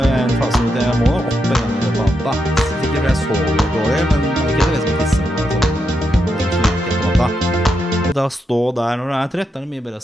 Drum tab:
HH |xxxxxxxxxxxxxxxx|xxxxxxxxxxxxxxxx|xxxxxxxxxxxxxxxx|xxxxxxxxxxxxxxxx|
CP |----x-------x---|----x-------x---|----x-------x---|----x-------x---|
BD |o---o---o---o---|o---o---o---o---|o---o---o---o---|o---o---o---o---|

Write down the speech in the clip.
en fase hvor jeg må opp en gang i løpet av natta. Sikkert fordi jeg sover dårlig, men merker at jeg liksom må tisse og sånn, en gang sånn firetida på natta. Og da å stå der når du er trøtt, da er det mye bedre å